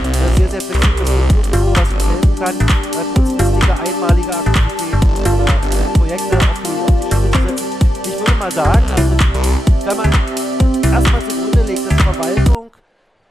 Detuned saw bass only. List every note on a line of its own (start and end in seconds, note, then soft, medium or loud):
0.04 0.25 C2 medium
0.28 0.49 A#1 loud
0.74 1.05 C2 medium
1.07 1.28 C2 loud
1.30 1.52 G1 loud
1.90 2.11 G1 medium
5.02 5.24 G1 medium
5.62 5.84 G1 loud
8.74 8.96 C2 loud
9.34 9.56 C2 loud
12.46 12.55 C2 loud